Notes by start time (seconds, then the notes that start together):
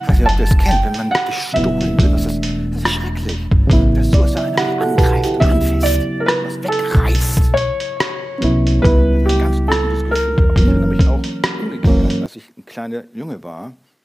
Already playing: C#3 F#3 B3 E4 F#5
0.09 F#1, kick
0.26 A5, closed hi-hat
0.51 kick
0.68 G5, closed hi-hat
0.94 closed hi-hat
1.11 F#5, cross-stick, closed hi-hat
1.53 D#1 C#3 F#3 E5, closed hi-hat
1.57 B3 E4
1.81 closed hi-hat
1.98 E1 B2 E3, kick, closed hi-hat
2.02 A3 D4
2.43 closed hi-hat
2.85 cross-stick, closed hi-hat
3.29 closed hi-hat
3.51 G1, kick
3.67 A1 C#3 F#3 B3, kick, closed hi-hat
3.73 E4
4.13 D5, kick, closed hi-hat
4.37 E5, closed hi-hat
4.57 E4 G4 F#5, cross-stick, closed hi-hat
4.81 F#4 A4 F#5
4.98 B1 G4 B4 A5, kick, closed hi-hat
5.24 E4 G4, closed hi-hat
5.40 D2 C#3 F#3 E5, kick, closed hi-hat
5.44 B3 D#4
5.52 E4
5.83 D5, closed hi-hat
6.20 A#4
6.26 B4, cross-stick, closed hi-hat
6.68 A4
6.72 closed hi-hat
6.95 B1, kick
7.15 closed hi-hat
7.37 kick
7.54 C#5, closed hi-hat
7.80 closed hi-hat
8.00 cross-stick, closed hi-hat
8.38 F#3 B3 C#4, closed hi-hat
8.43 C2 E4
8.67 closed hi-hat
8.80 C#3 G3 B3 B4
8.85 C#2 E4, kick, closed hi-hat
9.25 G4, closed hi-hat
9.68 A4, cross-stick
9.72 closed hi-hat
10.11 A#4
10.15 closed hi-hat
10.38 E2, kick
10.56 F#1 E3 F#3 A#3, kick, closed hi-hat
10.61 B3
10.68 C#4
10.99 kick, closed hi-hat
11.24 closed hi-hat
11.44 cross-stick, closed hi-hat
11.83 G1 E3 F#3, kick, open hi-hat
11.87 A#3 C#4
12.10 closed hi-hat